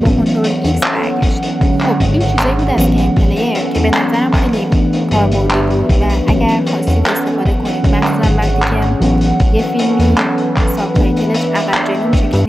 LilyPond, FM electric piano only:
\new Staff \with { instrumentName = "FM electric piano" } { \clef bass \time 4/4 \key a \major \tempo 4 = 77 <e fis b cis'>2 <d fis gis cis'>4. <e fis b cis'>8~ | <e fis b cis'>2 <e a b d'>2 | <e fis b cis'>2 <d fis gis cis'>4. <e fis b cis'>8~ | <e fis b cis'>2 <e a b d'>2 | }